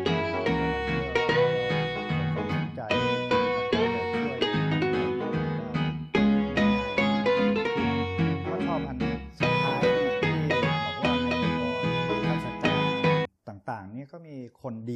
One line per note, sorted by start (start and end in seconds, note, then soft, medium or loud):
0.00 0.31 F#2 loud
0.06 0.18 C#3 medium
0.06 0.18 E3 medium
0.06 0.18 A#3 medium
0.06 0.18 C#4 medium
0.06 0.44 E4 medium
0.06 0.18 F#4 medium
0.06 0.44 G#4 medium
0.33 0.45 A#3 medium
0.33 0.45 C#4 medium
0.33 0.45 E4 medium
0.33 0.46 F#4 medium
0.46 1.12 C#2 medium
0.46 0.69 C#3 medium
0.46 0.69 E3 medium
0.46 0.69 A#3 medium
0.46 0.69 C#4 medium
0.46 0.69 F#4 medium
0.46 1.11 F#4 medium
0.46 1.14 A#4 medium
0.87 0.99 C#3 medium
0.87 0.99 E3 medium
0.87 0.99 A#3 medium
0.87 0.99 C#4 medium
0.87 0.99 F#4 medium
1.15 1.28 F#4 medium
1.15 1.29 A#4 loud
1.28 1.93 B1 medium
1.28 1.51 B2 medium
1.28 1.51 D#3 medium
1.28 1.51 F#3 medium
1.28 1.51 B3 medium
1.28 1.51 D#4 medium
1.28 2.47 F#4 medium
1.28 1.51 G#4 medium
1.28 2.46 B4 loud
1.69 1.81 B2 medium
1.69 1.81 D#3 medium
1.69 1.81 F#3 medium
1.69 1.81 B3 medium
1.69 1.81 D#4 medium
1.69 1.81 G#4 medium
1.95 2.08 G#3 medium
1.95 2.08 B3 soft
1.95 2.08 D#4 soft
1.95 2.08 F#4 medium
2.09 2.75 F#1 medium
2.09 2.32 B2 soft
2.09 2.32 D#3 medium
2.09 2.32 F#3 medium
2.09 2.32 B3 medium
2.09 2.32 D#4 medium
2.09 2.32 G#4 medium
2.36 2.48 G#3 medium
2.36 2.48 B3 medium
2.36 2.49 D#4 medium
2.36 2.49 G#4 medium
2.49 2.61 B2 medium
2.49 2.62 D#3 medium
2.49 2.61 F#3 medium
2.49 2.62 B3 medium
2.49 2.62 D#4 medium
2.49 2.62 G#4 medium
2.90 3.56 B1 medium
2.90 3.13 B2 medium
2.90 3.13 F#3 medium
2.90 3.13 A#3 medium
2.90 3.13 D#4 medium
2.90 3.13 F#4 medium
2.90 3.28 B4 medium
2.90 3.29 D#5 loud
3.31 3.43 B2 medium
3.31 3.43 F#3 medium
3.31 3.43 A#3 medium
3.31 3.44 D#4 medium
3.31 3.69 F#4 medium
3.31 3.44 F#4 medium
3.31 3.72 B4 loud
3.72 4.37 F#1 medium
3.72 3.95 B2 soft
3.72 3.95 F#3 medium
3.72 3.95 A#3 medium
3.72 3.95 D#4 medium
3.72 4.35 F#4 medium
3.72 3.95 F#4 medium
3.72 4.42 A#4 medium
4.13 4.25 B2 medium
4.13 4.25 F#3 medium
4.13 4.25 A#3 medium
4.13 4.25 D#4 medium
4.13 4.25 F#4 medium
4.40 4.69 D#4 medium
4.40 4.70 G#4 medium
4.53 5.19 G#1 medium
4.53 4.76 D#3 medium
4.53 4.76 F#3 medium
4.53 4.76 B3 medium
4.53 4.76 D#4 medium
4.53 4.76 G#4 medium
4.71 4.80 B3 medium
4.71 4.80 D#4 medium
4.82 5.19 B3 medium
4.82 5.19 F#4 medium
4.92 5.05 D#3 medium
4.92 5.05 F#3 medium
4.92 5.06 B3 medium
4.92 5.06 D#4 medium
4.92 5.06 G#4 medium
5.20 5.72 G#3 medium
5.20 5.72 A#3 medium
5.20 5.72 B3 medium
5.20 5.73 D#4 medium
5.20 5.73 F#4 medium
5.33 6.00 D#2 medium
5.33 5.56 D#3 medium
5.33 5.56 F#3 medium
5.33 5.56 B3 medium
5.33 5.57 D#4 medium
5.33 5.57 G#4 medium
5.74 5.86 D#3 medium
5.74 5.87 F#3 medium
5.74 5.87 B3 medium
5.74 5.87 D#4 medium
5.74 5.87 G#4 medium
6.15 6.81 C#2 loud
6.15 6.38 C#3 medium
6.15 6.38 G#3 medium
6.15 7.29 G#3 medium
6.15 6.38 B3 medium
6.15 7.30 B3 medium
6.15 6.53 C#4 medium
6.15 7.29 C#4 medium
6.15 6.38 F4 medium
6.15 7.30 F4 soft
6.15 6.57 G#4 loud
6.15 6.39 G#4 medium
6.15 7.30 G#4 medium
6.56 6.68 C#3 medium
6.56 6.68 G#3 medium
6.56 6.68 B3 medium
6.56 6.68 F4 medium
6.56 6.69 G#4 medium
6.56 6.95 B4 medium
6.56 6.97 D#5 loud
6.96 7.62 G#1 medium
6.96 7.19 C#3 medium
6.96 7.19 G#3 medium
6.96 7.19 B3 medium
6.96 7.20 F4 medium
6.96 7.20 G#4 medium
6.96 7.23 G#4 medium
6.96 7.25 C#5 medium
7.26 7.54 F4 medium
7.26 7.54 B4 medium
7.36 7.49 C#3 medium
7.36 7.49 G#3 medium
7.36 7.49 B3 medium
7.36 7.49 F4 medium
7.36 7.49 G#4 medium
7.56 7.65 F4 medium
7.56 7.65 A4 medium
7.65 8.43 F#4 medium
7.65 8.42 A#4 medium
7.77 8.43 F#2 medium
7.77 8.00 C#3 medium
7.77 8.00 E3 medium
7.77 8.00 A#3 medium
7.77 8.00 C#4 medium
7.77 8.00 F#4 medium
8.18 8.30 C#3 medium
8.18 8.30 E3 medium
8.18 8.30 A#3 medium
8.18 8.31 C#4 medium
8.18 8.31 F#4 medium
8.44 8.57 F#3 medium
8.44 8.57 A#3 medium
8.44 8.58 C#4 medium
8.44 8.58 E4 medium
8.44 8.58 F#4 medium
8.59 9.24 C#2 medium
8.59 8.82 C#3 medium
8.59 8.82 E3 medium
8.59 8.82 A#3 medium
8.59 8.82 C#4 medium
8.59 8.82 F#4 medium
9.00 9.12 C#3 medium
9.00 9.12 E3 medium
9.00 9.12 A#3 medium
9.00 9.12 C#4 medium
9.00 9.12 F#4 medium
9.40 10.05 B1 medium
9.40 9.63 B2 medium
9.40 9.63 D#3 medium
9.40 9.63 F#3 medium
9.40 9.63 B3 medium
9.40 9.63 D#4 medium
9.40 9.63 G#4 medium
9.40 9.79 B4 medium
9.40 9.79 D#5 medium
9.66 10.18 G#3 medium
9.66 10.18 B3 medium
9.66 10.19 C#4 medium
9.66 10.19 D#4 medium
9.66 10.19 F#4 medium
9.81 9.93 B2 medium
9.81 9.93 D#3 medium
9.81 9.93 F#3 medium
9.81 9.93 B3 medium
9.81 9.93 D#4 medium
9.81 10.20 F#4 medium
9.81 9.93 G#4 medium
9.81 10.22 B4 medium
10.22 10.86 F#1 medium
10.22 10.44 B2 soft
10.22 10.44 D#3 medium
10.22 10.44 F#3 medium
10.22 10.45 B3 medium
10.22 10.45 D#4 medium
10.22 10.35 D#4 medium
10.22 10.30 G#4 medium
10.22 10.45 G#4 medium
10.51 10.62 B4 medium
10.51 10.62 D#5 loud
10.62 10.74 B2 medium
10.62 10.74 D#3 medium
10.62 10.74 F#3 medium
10.62 10.74 B3 medium
10.62 10.74 D#4 medium
10.62 10.74 G#4 medium
10.62 11.01 G#4 medium
10.62 11.04 C#5 medium
11.02 11.68 E2 medium
11.02 11.25 E3 medium
11.02 11.25 B3 medium
11.02 11.25 D#4 medium
11.02 11.26 G#4 medium
11.02 11.28 B4 medium
11.02 11.30 D#5 loud
11.31 12.48 B4 medium
11.31 12.48 D#5 loud
11.42 11.54 E3 medium
11.42 11.54 B3 medium
11.42 11.54 D#4 medium
11.42 11.55 G#4 medium
11.83 12.48 B1 medium
11.83 12.06 E3 medium
11.83 12.06 B3 medium
11.83 12.06 D#4 medium
11.83 12.06 G#4 medium
12.08 12.61 G#3 medium
12.08 12.61 B3 medium
12.08 12.61 D#4 medium
12.08 12.61 E4 medium
12.08 12.61 G#4 medium
12.23 12.35 E3 medium
12.23 12.35 B3 medium
12.23 12.35 D#4 medium
12.23 12.36 G#4 medium
12.63 13.25 G#1 loud
12.63 12.86 D#3 medium
12.63 12.86 F#3 medium
12.63 13.25 G#3 medium
12.63 13.25 B3 medium
12.63 12.87 B3 medium
12.63 12.86 D#4 medium
12.63 13.25 D#4 medium
12.63 13.25 F#4 soft
12.63 12.87 G#4 medium
12.63 13.25 G#4 medium
12.63 13.03 B4 medium
12.63 13.06 D#5 loud
13.03 13.16 D#3 medium
13.03 13.16 F#3 medium
13.03 13.16 B3 medium
13.03 13.16 D#4 medium
13.03 13.25 F#4 medium
13.03 13.17 G#4 medium
13.03 13.25 B4 medium